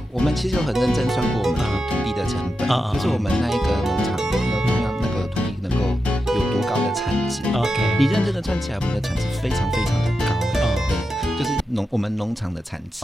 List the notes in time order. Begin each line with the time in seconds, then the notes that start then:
0.18 B1 B2 D#3 F#3 A3 B3 D#4 F#4 A4
0.52 G#1 B2 D#3 F#3 A3 B3 D#4 F#4 A4
0.73 F#4 B4
0.86 A1 B2 D#3 F#3 A3 B3 D#4 F#4 A4
1.08 F#4 A4
1.20 B1 B2 D#3 F#3 A3 B3 D#4 F#4 A4
1.44 G#4 B4
1.55 C#2 C#3 F#3 B3 C#4 F#4 G#4 C#5
1.90 C#3 F#3 B3 C#4 F#4 G#4
2.24 G#1 C#3 F#3 B3 C#4 F#4 G#4
2.59 C#3 F#3 B3 C#4 F#4 G#4
2.92 F#2 C#3 E3 F#3 A3 C#4 E4 F#4 A4
3.27 E2 C#3 E3 F#3 A3 C#4 E4 F#4 A4
3.49 G#4 B4
3.62 D2 C#3 E3 F#3 A3 C#4 E4 F#4 A4
3.83 F#4 A4
3.96 C#2 C#3 E3 F#3 A3 C#4 E4 F#4 A4
4.18 A4 C#5
4.30 B1 B2 D#3 F#3 A3 B3 D#4 F#4 A4 C#5
4.66 B2 D#3 F#3 A3 B3 D#4 F#4 A4
5.00 F#1 B2 D#3 F#3 A3 B3 D#4 F#4 A4
5.35 B2 D#3 F#3 A3 B3 D#4 F#4 A4
5.69 B1 B2 D3 F#3 B3 F#4 G#4
6.05 B2 D3 F#3 B3 F#4 G#4
6.26 G#4 B4
6.39 G#2 B2 D3 F#3 B3 F#4 G#4
6.60 F#4 A4
6.74 B2 D3 F#3 B3 F#4 G#4
6.95 F4 G#4
7.07 C#2 C#3 G#3 B3 F4 G#4
7.44 C#3 G#3 B3 F4 G#4
7.63 A4 C#5
7.77 A1 E3 G3 C#4 E4 A4
8.14 E3 G3 C#4 E4 A4
8.46 D2 D3 F3 C4 D4 A4
8.80 C2 D3 F3 C4 D4 A4
9.04 D5
9.15 A1 D3 F3 C4 D4 A4 C5
9.38 E4
9.49 F1 D3 F3 C4 D4 A4
9.73 C5
9.84 A#1 D3 F3 A#3 D4 A4 D5
10.06 F4
10.19 A1 D3 F3 A#3 D4 A4
10.41 C5
10.53 C2 D3 F3 A#3 D4 A4 D5
10.76 C5
10.87 D2 D3 F3 A#3 D4 A4 A#4
11.10 A4
11.22 E2 E3 B3 D4 G#4
11.44 A4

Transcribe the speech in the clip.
我们其实有很认真算过我们土土地的成本，就是我们那一个农场，那同样那个土地能够有多高的产值。OK，你认真的算起来，我们的产值非常非常的高哎，对，就是农我们农场的产值。